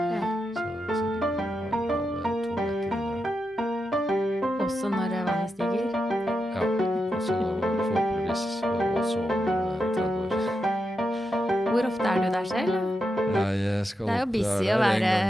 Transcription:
\new Staff \with { instrumentName = "Upright piano" } { \time 4/4 \key g \minor \tempo 4 = 178 <f f' f''>8 <a a' a''>4 <f' f'' f'''>4 <a a' a''>4 <d' d'' d'''>8 | <g g' g''>4 <bes bes' bes''>8 <d' d'' d'''>4 <bes bes' bes''>4 <g g' g''>8~ | <g g' g''>8 <bes bes' bes''>4 <g' g'' g'''>4 <bes bes' bes''>4 <d' d'' d'''>8 | <g g' g''>4 <c' c'' c'''>8 <c' c'' c'''>4 <a a' a''>4 <g g' g''>8 |
r8 <bes bes' d''>4 <bes bes' d''>8 <g g' g''>8 <bes bes' d''>4 <a a' c''>8 | <fis fis' fis''>4 <a a' c''>8 <fis fis' fis''>4 <a a' c''>8 <a a' c''>8 <g g' g''>8~ | <g g' g''>8 <bes bes' d''>4 <bes bes' d''>8 <g g' g''>8 <bes bes' d''>4 <a a' c''>8 | <fis fis' fis''>4 <a a' c''>8 <fis fis' fis''>4 <a a' c''>8 <a a' c''>8 <g g' g''>8~ |
<g g' g''>8 <bes bes' d''>4 <bes bes' d''>8 <g g' g''>8 <bes bes' d''>4 <a a' c''>8 | <fis fis' fis''>4 <a a' c''>8 <fis fis' fis''>4 <a a' c''>8 <a a' c''>8 <g g' g''>8 | }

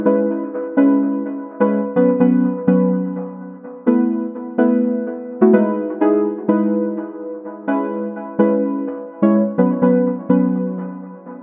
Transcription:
\new Staff \with { instrumentName = "Synth stab" } { \time 4/4 \key cis \minor \tempo 4 = 126 <gis cis' e' b'>8. r8. <gis cis' e' b'>4 r8. <gis cis' e' b'>8 r16 | <fis b cis' b'>16 r16 <fis b cis' b'>8 r8 <fis b cis' b'>4 r4. | <a b e' b'>8. r8. <a b e' b'>4 r8. <a b e' fis'>16 <gis dis' e' b'>8~ | <gis dis' e' b'>16 r16 <gis dis' e' gis'>8 r8 <gis dis' e' b'>4 r4. |
<gis cis' e' b'>8. r8. <gis cis' e' b'>4 r8. <gis cis' e' cis''>8 r16 | <fis b cis' b'>16 r16 <fis b cis' b'>8 r8 <fis b cis' b'>4 r4. | }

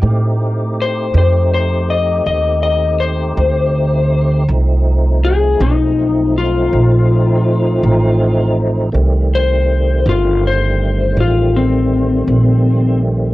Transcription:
<<
  \new Staff \with { instrumentName = "Electric slide guitar" } { \time 12/8 \key f \mixolydian \tempo 4. = 54 r4 c''8 c''8 c''8 ees''8 ees''8 ees''8 c''2 | r4 aes'8 ees'4 f'2. r8 | r8 c''4 f'8 c''4 f'8 c'2 r8 | }
  \new Staff \with { instrumentName = "Tonewheel organ" } { \time 12/8 \key f \mixolydian <a c' ees' g'>1. | <f a c' ees'>1. | <ees g a c'>1. | }
  \new Staff \with { instrumentName = "Upright bass" } { \clef bass \time 12/8 \key f \mixolydian a,4. f,4. ees,4. d,4. | c,4. b,,4. bes,,4. a,,4. | c,4. g,,4. a,,4. bes,,4. | }
>>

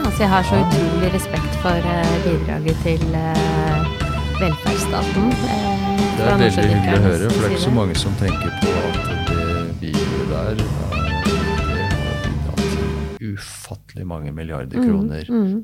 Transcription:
<<
  \new Staff \with { instrumentName = "Lead electric guitar" } { \time 4/4 \key e \minor \tempo 4 = 91 d''16 b'16 ais'16 a'16 e'8 d'2 r8 | r4. e''16 b'16 e''16 b'16 e''16 b'16 e''16 b'16 g'8~ | g'2~ g'8 r4. | r8 e''16 g''16 e''16 g''16 e''16 g''16 e''8 r4. |
r8 e''16 a''16 e''16 a''16 e''16 a''16 d''8 r4. | }
  \new Staff \with { instrumentName = "Picked electric bass" } { \clef bass \time 4/4 \key e \minor d,8 d,8 d,4 d,8 d,8 d,4 | d,4 d,8 d,8 d,4 d,8 dis,8 | e,,8 e,,8 e,,4 e,,8 e,,8 e,,4 | e,,4 e,,8 e,,8 e,,4 e,,8 b,,8 |
d,8 d,8 d,4 d,8 d,8 d,4 | }
  \new DrumStaff \with { instrumentName = "Drums" } \drummode { \time 4/4 <hho bd>4 <hho sn>8 bd8 <hho bd>8 bd8 <hho sn>4 | <hho bd>8 bd8 <hho sn>8 bd8 <hho bd>4 <hho sn>8 sn16 tomfh16 | <cymc hho bd>4 <hho sn>8 bd8 <hho bd>8 bd8 <hho sn>4 | <hho bd>8 bd8 <hho sn>8 bd8 <hho bd>4 <hho sn>4 |
<hho bd>4 <hho sn>8 bd8 <hho bd>8 bd8 <hho sn>4 | }
>>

